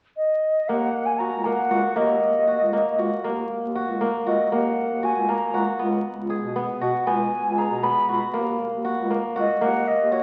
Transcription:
0.17 0.70 D#5 medium
0.68 0.90 D#2 medium
0.68 1.45 A#3 medium
0.68 1.07 F#5 medium
1.06 1.28 D#2 medium
1.06 1.20 G#5 medium
1.19 1.70 F#4 medium
1.19 1.46 A#5 medium
1.32 1.53 C#2 medium
1.44 1.95 A#3 medium
1.44 1.98 F#5 medium
1.70 1.81 C#2 medium
1.70 2.47 F#4 medium
1.96 2.17 D#2 medium
1.96 2.72 A#3 medium
1.96 2.99 D#5 medium
2.34 2.55 D#2 medium
2.47 2.98 F#4 medium
2.59 2.80 C#2 medium
2.73 3.24 A#3 medium
2.98 3.09 C#2 medium
2.98 3.75 F#4 medium
3.24 3.45 D#2 medium
3.24 4.01 A#3 medium
3.62 3.83 D#2 medium
3.75 4.26 F#4 medium
3.87 4.09 C#2 medium
4.01 4.52 A#3 medium
4.25 4.36 C#2 medium
4.25 5.02 F#4 medium
4.25 4.50 D#5 medium
4.51 4.72 D#2 medium
4.51 5.28 A#3 medium
4.51 5.06 F#5 medium
4.89 5.11 D#2 medium
5.03 5.54 F#4 medium
5.03 5.31 G#5 medium
5.15 5.36 C#2 medium
5.28 5.85 A#3 medium
5.28 5.67 A#5 medium
5.53 5.64 C#2 medium
5.53 6.81 F#4 medium
5.79 6.00 C#2 medium
5.79 6.55 B3 medium
6.17 6.38 C#2 medium
6.30 7.57 G#4 medium
6.42 6.64 B2 medium
6.56 7.06 B3 medium
6.81 6.92 B2 medium
6.81 8.08 F#4 medium
6.81 7.08 F#5 medium
7.07 7.28 C#2 medium
7.07 7.83 B3 medium
7.07 7.60 G#5 medium
7.45 7.66 C#2 medium
7.58 8.94 G#4 medium
7.58 7.85 A#5 medium
7.71 7.92 B2 medium
7.83 8.40 B3 medium
7.83 8.22 B5 medium
8.09 8.20 C#2 medium
8.09 8.84 F#4 medium
8.34 8.56 D#2 medium
8.34 9.10 A#3 medium
8.72 8.93 D#2 medium
8.85 9.35 F#4 medium
8.98 9.19 C#2 medium
9.10 9.61 A#3 medium
9.36 9.47 C#2 medium
9.36 10.11 F#4 medium
9.36 9.64 D#5 medium
9.61 9.83 D#2 medium
9.61 10.22 A#3 medium
9.61 9.89 F#5 medium
9.88 10.14 D#5 medium
10.00 10.21 D#2 medium
10.12 10.22 F#4 medium
10.12 10.22 C#5 medium

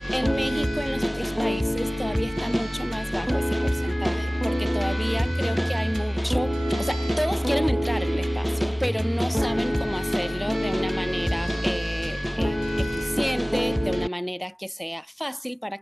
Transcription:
0.00 0.81 F#1 medium
0.00 0.20 A3 medium
0.00 0.22 C#4 medium
0.00 0.23 E4 medium
0.00 0.24 A4 medium
0.00 0.28 C#5 loud
0.08 snare soft
0.08 shaker soft
0.23 1.34 A3 medium
0.23 1.35 C#4 medium
0.23 1.52 B4 loud
0.23 kick loud
0.23 ride medium
0.23 shaker medium
0.28 1.37 E4 medium
0.28 1.38 G#4 medium
0.46 triangle medium
0.46 shaker soft
0.63 kick loud
0.63 ride medium
0.63 shaker medium
0.84 3.26 F#1 medium
0.84 shaker soft
1.02 snare loud
1.02 open hi-hat medium
1.02 shaker medium
1.23 snare medium
1.23 shaker soft
1.37 3.24 A3 medium
1.37 3.25 C#4 medium
1.37 ride medium
1.37 shaker medium
1.42 3.26 E4 medium
1.42 3.28 A4 loud
1.60 kick medium
1.60 shaker soft
1.77 2.94 A4 loud
1.77 ride medium
1.77 shaker medium
1.99 shaker soft
2.15 kick medium
2.15 ride medium
2.15 shaker medium
2.36 snare soft
2.36 shaker soft
2.53 snare loud
2.53 ride medium
2.53 shaker soft
2.74 ride soft
2.74 shaker soft
2.91 3.32 C#5 loud
2.91 ride medium
2.91 shaker medium
3.12 snare soft
3.12 shaker soft
3.27 5.21 C#2 medium
3.27 4.38 B3 medium
3.27 4.39 C#4 medium
3.27 3.91 B4 loud
3.27 kick loud
3.27 ride medium
3.27 shaker medium
3.32 4.40 E4 medium
3.32 4.42 G#4 loud
3.51 snare medium
3.51 shaker soft
3.67 kick loud
3.67 ride medium
3.67 shaker loud
3.89 4.46 G#4 loud
3.89 shaker soft
4.05 snare loud
4.05 ride medium
4.05 shaker medium
4.26 shaker soft
4.41 6.28 B3 medium
4.41 6.29 C#4 medium
4.41 4.84 A4 loud
4.41 ride medium
4.41 shaker loud
4.46 6.30 E4 medium
4.46 6.31 B4 medium
4.64 snare soft
4.64 shaker soft
4.81 5.58 B4 loud
4.81 ride medium
4.81 shaker soft
5.02 shaker soft
5.19 5.92 E2 loud
5.19 kick loud
5.19 ride medium
5.19 shaker loud
5.40 snare medium
5.40 triangle medium
5.40 shaker soft
5.57 6.04 C#5 loud
5.57 snare loud
5.57 ride medium
5.57 shaker medium
5.78 ride soft
5.78 shaker soft
5.95 6.88 C#2 medium
5.95 ride medium
5.95 triangle medium
5.95 shaker loud
6.16 snare soft
6.16 shaker soft
6.31 7.42 B3 medium
6.31 7.43 C#4 medium
6.31 7.82 E5 loud
6.31 kick loud
6.31 ride medium
6.31 shaker medium
6.35 7.44 E4 medium
6.35 7.45 G#4 medium
6.53 triangle medium
6.53 shaker soft
6.70 snare loud
6.70 ride medium
6.70 shaker medium
6.91 8.83 C#2 medium
6.91 shaker soft
7.08 snare loud
7.08 ride medium
7.08 shaker medium
7.29 snare medium
7.29 shaker soft
7.45 9.32 B3 medium
7.45 9.33 C#4 medium
7.45 ride medium
7.45 shaker loud
7.50 9.34 E4 medium
7.50 9.35 G#4 loud
7.67 kick loud
7.67 shaker soft
7.85 ride medium
7.85 shaker soft
8.06 shaker soft
8.23 ride medium
8.23 shaker medium
8.44 snare soft
8.44 shaker soft
8.61 snare loud
8.61 ride medium
8.61 shaker soft
8.81 8.97 G#2 loud
8.81 shaker soft
8.98 9.33 E2 medium
8.98 ride medium
8.98 shaker medium
9.20 snare loud
9.20 ride medium
9.20 shaker soft
9.35 11.28 F#1 loud
9.35 10.46 A3 medium
9.35 10.47 C#4 medium
9.35 9.46 F#4 loud
9.35 kick loud
9.35 ride medium
9.35 shaker soft
9.39 10.48 E4 medium
9.39 10.49 G#4 loud
9.45 9.54 G#4 medium
9.53 10.50 F#4 loud
9.58 snare soft
9.58 shaker soft
9.74 kick medium
9.74 ride medium
9.74 shaker loud
9.95 shaker soft
10.12 snare loud
10.12 ride medium
10.12 shaker medium
10.34 shaker soft
10.49 12.36 A3 medium
10.49 12.37 C#4 medium
10.49 10.90 A4 loud
10.49 ride medium
10.49 shaker medium
10.53 12.38 E4 medium
10.53 12.39 A4 medium
10.71 snare soft
10.71 shaker soft
10.88 12.41 C#5 loud
10.88 ride medium
10.88 shaker soft
11.09 shaker soft
11.27 12.00 A1 loud
11.27 kick loud
11.27 ride medium
11.27 shaker medium
11.47 snare soft
11.47 triangle medium
11.47 shaker soft
11.64 snare loud
11.64 ride medium
11.64 shaker soft
11.85 ride soft
11.85 shaker soft
12.02 12.96 F#1 medium
12.02 ride medium
12.02 triangle medium
12.02 shaker medium
12.23 snare soft
12.23 shaker soft
12.38 13.49 A3 medium
12.38 13.50 C#4 medium
12.38 13.63 B4 loud
12.38 kick loud
12.38 ride medium
12.38 shaker soft
12.42 13.52 E4 medium
12.42 13.53 G#4 medium
12.62 triangle medium
12.62 shaker soft
12.78 kick medium
12.78 ride medium
12.78 shaker medium
12.99 14.07 F#1 medium
12.99 shaker soft
13.16 snare loud
13.16 open hi-hat medium
13.16 shaker medium
13.38 snare medium
13.38 shaker soft
13.52 14.07 A3 medium
13.52 14.07 C#4 medium
13.52 ride medium
13.52 shaker loud
13.57 14.07 E4 medium
13.57 14.07 A4 loud
13.76 kick medium
13.76 shaker soft
13.92 14.07 A4 loud
13.92 ride medium
13.92 shaker soft

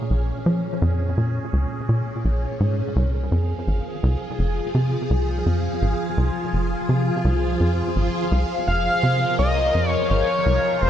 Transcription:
0.00 2.96 A#2 medium
0.00 3.94 A#3 medium
0.00 2.96 C#4 medium
0.00 10.89 G#4 medium
0.10 0.32 A#1 medium
0.46 0.68 F3 medium
0.82 1.15 F2 loud
1.18 1.40 A#2 medium
1.53 1.66 C#2 medium
1.89 2.02 A#2 medium
2.25 2.47 A#1 medium
2.60 2.82 G#2 medium
2.96 3.29 C2 loud
2.96 10.89 F3 medium
3.32 3.54 F2 medium
3.37 10.89 F4 medium
3.67 3.81 G#1 medium
3.67 9.28 G#4 medium
4.03 4.17 C2 loud
4.39 4.61 F1 medium
4.75 4.97 C3 medium
5.10 5.43 C2 medium
5.46 5.68 F2 medium
5.82 5.95 G#1 medium
6.17 6.31 C2 loud
6.53 6.75 F1 medium
6.89 7.11 C3 medium
7.25 7.58 C2 loud
7.60 7.82 F2 medium
7.96 8.09 G#1 medium
8.32 8.45 C2 loud
8.67 8.90 F1 medium
8.67 9.35 F5 loud
9.03 9.25 C3 medium
9.03 10.89 A#4 medium
9.39 9.72 C2 loud
9.39 9.89 D#5 loud
9.75 9.97 F2 medium
9.89 10.10 C#5 loud
10.10 10.24 G#1 medium
10.10 10.83 C#5 loud
10.46 10.59 C2 loud
10.82 10.89 F1 medium
10.82 10.89 C5 loud

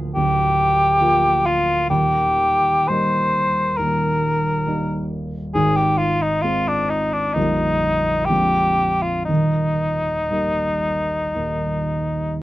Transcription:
0.00 0.11 D1 medium
0.00 0.11 D2 medium
0.00 0.12 F3 soft
0.00 0.12 A#3 soft
0.00 0.12 F4 soft
0.15 1.86 D1 medium
0.15 1.86 D2 medium
0.15 1.48 G4 loud
1.01 1.85 F3 soft
1.01 1.85 A#3 soft
1.01 1.86 F4 medium
1.46 1.89 F4 medium
1.90 3.75 D#1 medium
1.90 3.76 D#2 medium
1.90 2.90 G4 loud
2.88 3.75 G3 soft
2.88 3.75 A#3 soft
2.88 3.76 D#4 medium
2.88 3.79 C5 loud
3.77 5.51 D#1 medium
3.77 5.51 D#2 medium
3.77 5.09 A#4 medium
4.67 5.51 G3 soft
4.67 5.51 A#3 soft
4.67 5.51 D#4 soft
5.54 7.32 G#1 medium
5.54 7.32 G#2 medium
5.54 5.77 G#4 loud
5.76 5.99 G4 medium
5.98 6.23 F4 medium
6.21 6.43 D#4 medium
6.41 7.32 G#3 soft
6.41 7.32 C4 soft
6.41 6.69 F4 medium
6.41 7.32 F4 soft
6.68 6.91 D4 medium
6.89 7.14 D#4 medium
7.13 7.35 D4 medium
7.33 8.27 A#0 medium
7.33 8.27 A#1 medium
7.33 8.26 G3 soft
7.33 8.26 A#3 soft
7.33 8.27 D#4 medium
7.33 8.27 D#4 soft
8.25 9.04 G4 medium
8.30 9.26 A#0 soft
8.30 9.26 A#1 medium
8.30 9.25 G#3 soft
8.30 9.25 C4 soft
8.30 9.25 D4 soft
9.02 9.25 F4 medium
9.25 11.31 D#1 soft
9.25 11.31 D#2 soft
9.25 12.35 D#4 medium
10.31 11.31 G3 soft
10.31 11.31 A#3 soft
10.31 11.32 D#4 soft
11.35 12.42 D#1 soft
11.35 12.42 D#2 soft

